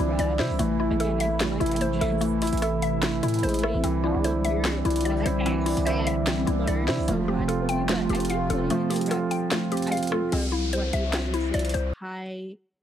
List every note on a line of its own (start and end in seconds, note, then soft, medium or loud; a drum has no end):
0.00 0.18 C2 loud
0.00 0.56 D3 medium
0.00 0.59 E3 medium
0.00 0.56 G3 medium
0.00 0.56 C4 medium
0.00 0.60 C4 medium
0.00 0.61 D4 medium
0.00 0.39 E4 medium
0.00 0.59 E4 medium
0.00 7.04 E4 medium
0.00 0.38 C5 medium
0.00 0.59 E5 loud
0.19 0.41 C2 loud
0.19 0.60 D5 loud
0.19 closed hi-hat medium
0.39 0.51 C3 loud
0.39 0.59 E4 medium
0.39 0.60 C5 medium
0.39 snare medium
0.50 0.59 C2 loud
0.59 0.89 A1 loud
0.59 3.81 C3 medium
0.59 1.39 E3 medium
0.59 3.81 E3 medium
0.59 1.40 A3 medium
0.59 3.81 A3 medium
0.59 closed hi-hat medium
0.80 1.59 E4 medium
0.90 1.58 A1 loud
1.00 2.00 A4 medium
1.00 2.00 E5 medium
1.00 closed hi-hat medium
1.20 2.42 E5 loud
1.20 closed hi-hat medium
1.40 2.20 E3 medium
1.40 2.20 A3 medium
1.40 snare loud
1.40 clap loud
1.40 closed hi-hat medium
1.60 2.00 A1 loud
1.60 2.41 E4 medium
1.60 2.40 E4 medium
1.60 closed hi-hat soft
1.66 closed hi-hat medium
1.71 closed hi-hat medium
1.76 closed hi-hat medium
1.81 3.03 C5 loud
1.81 closed hi-hat medium
2.01 2.51 A1 loud
2.01 2.61 A4 medium
2.01 2.61 E5 medium
2.01 closed hi-hat medium
2.21 3.01 E3 medium
2.21 3.02 A3 medium
2.21 closed hi-hat medium
2.42 3.22 E4 medium
2.42 closed hi-hat medium
2.42 open hi-hat medium
2.47 closed hi-hat medium
2.53 3.20 A1 loud
2.53 closed hi-hat medium
2.57 closed hi-hat soft
2.62 3.62 A4 medium
2.62 3.62 E5 medium
2.62 cross-stick medium
2.62 closed hi-hat medium
2.82 3.84 E5 loud
2.82 closed hi-hat medium
3.03 3.82 E3 medium
3.03 3.84 A3 medium
3.03 snare loud
3.03 clap medium
3.03 closed hi-hat medium
3.23 3.42 A2 loud
3.23 3.84 E4 medium
3.23 closed hi-hat medium
3.28 closed hi-hat medium
3.34 closed hi-hat medium
3.39 closed hi-hat soft
3.43 3.73 A1 loud
3.43 3.84 C5 loud
3.43 closed hi-hat medium
3.49 closed hi-hat medium
3.54 closed hi-hat medium
3.59 closed hi-hat medium
3.63 3.84 A4 medium
3.63 3.84 E5 medium
3.63 cross-stick loud
3.74 3.83 A1 loud
3.84 4.13 C2 loud
3.84 7.05 D3 medium
3.84 4.63 E3 medium
3.84 10.28 G3 medium
3.84 4.64 C4 medium
3.84 7.05 C4 medium
3.84 closed hi-hat medium
4.04 4.84 D4 medium
4.04 4.84 E4 medium
4.15 4.82 C2 loud
4.24 5.24 E4 medium
4.24 5.24 C5 medium
4.24 closed hi-hat medium
4.45 5.66 E5 loud
4.45 closed hi-hat medium
4.65 5.44 E3 medium
4.65 5.45 C4 medium
4.65 snare loud
4.65 clap loud
4.65 closed hi-hat medium
4.85 5.24 C2 loud
4.85 5.65 D4 medium
4.85 5.65 E4 medium
4.85 closed hi-hat soft
4.90 closed hi-hat medium
4.96 closed hi-hat medium
5.01 closed hi-hat medium
5.05 6.27 D5 loud
5.05 closed hi-hat medium
5.25 5.75 C2 loud
5.25 5.85 E4 medium
5.25 5.85 C5 medium
5.25 closed hi-hat medium
5.46 6.25 E3 medium
5.46 6.26 C4 medium
5.46 closed hi-hat medium
5.66 6.46 D4 medium
5.66 6.45 E4 medium
5.66 closed hi-hat medium
5.66 open hi-hat medium
5.77 6.44 C2 loud
5.77 closed hi-hat medium
5.86 6.86 E4 medium
5.86 6.86 C5 medium
5.86 closed hi-hat medium
6.07 7.08 E5 loud
6.07 closed hi-hat medium
6.27 7.08 E3 medium
6.27 7.08 C4 medium
6.27 snare loud
6.27 clap loud
6.27 closed hi-hat medium
6.47 6.67 C2 loud
6.47 7.08 D4 medium
6.47 7.08 E4 medium
6.47 closed hi-hat medium
6.67 6.89 C2 loud
6.67 7.08 D5 medium
6.67 closed hi-hat medium
6.88 7.00 C3 loud
6.88 7.08 E4 medium
6.88 7.08 C5 medium
6.88 snare medium
6.99 7.08 C2 loud
7.08 7.38 F1 loud
7.08 10.29 C3 medium
7.08 7.88 F3 medium
7.08 7.88 A3 medium
7.08 10.29 A3 medium
7.08 10.29 F4 medium
7.08 closed hi-hat medium
7.28 8.08 C4 medium
7.28 8.09 G4 medium
7.39 8.07 F1 loud
7.48 8.48 F4 medium
7.48 8.49 A4 medium
7.48 closed hi-hat medium
7.69 8.90 G5 loud
7.69 closed hi-hat medium
7.89 8.69 F3 medium
7.89 8.69 A3 medium
7.89 snare loud
7.89 clap loud
7.89 closed hi-hat medium
8.09 8.48 F1 loud
8.09 8.89 C4 medium
8.09 8.89 G4 medium
8.09 closed hi-hat soft
8.15 closed hi-hat medium
8.20 closed hi-hat medium
8.25 closed hi-hat medium
8.30 9.52 F5 loud
8.30 closed hi-hat medium
8.50 8.69 F1 loud
8.50 9.09 F4 medium
8.50 9.10 A4 medium
8.50 closed hi-hat medium
8.70 9.50 F3 loud
8.70 9.50 A3 loud
8.70 closed hi-hat medium
8.90 9.70 C4 medium
8.90 9.71 G4 medium
8.90 closed hi-hat medium
8.90 open hi-hat medium
8.96 closed hi-hat medium
9.01 closed hi-hat medium
9.06 closed hi-hat medium
9.11 10.10 F4 medium
9.11 10.11 A4 medium
9.11 cross-stick medium
9.11 closed hi-hat medium
9.31 10.32 G5 loud
9.31 closed hi-hat medium
9.51 10.32 F3 medium
9.51 10.33 A3 medium
9.51 snare loud
9.51 clap loud
9.51 closed hi-hat medium
9.71 10.32 C4 medium
9.71 10.33 G4 medium
9.71 closed hi-hat medium
9.77 closed hi-hat medium
9.82 closed hi-hat medium
9.87 closed hi-hat soft
9.91 10.32 F5 loud
9.91 closed hi-hat medium
9.97 closed hi-hat medium
10.03 closed hi-hat medium
10.07 closed hi-hat medium
10.12 10.32 F4 medium
10.12 10.32 A4 medium
10.12 cross-stick medium
10.32 10.91 C2 loud
10.32 11.12 C4 medium
10.32 closed hi-hat medium
10.32 crash medium
10.32 downlifter medium
10.52 11.32 E4 medium
10.73 11.73 C5 medium
10.73 closed hi-hat medium
10.93 11.52 C2 loud
10.93 11.94 E5 loud
10.93 closed hi-hat medium
11.13 11.93 C4 medium
11.13 snare loud
11.13 clap medium
11.13 closed hi-hat medium
11.34 11.94 E4 medium
11.34 closed hi-hat medium
11.54 11.73 C2 loud
11.54 11.94 D5 loud
11.54 closed hi-hat medium
11.59 closed hi-hat medium
11.65 closed hi-hat medium
11.69 closed hi-hat medium
11.74 11.94 C2 loud
11.74 11.94 C5 medium
11.74 closed hi-hat medium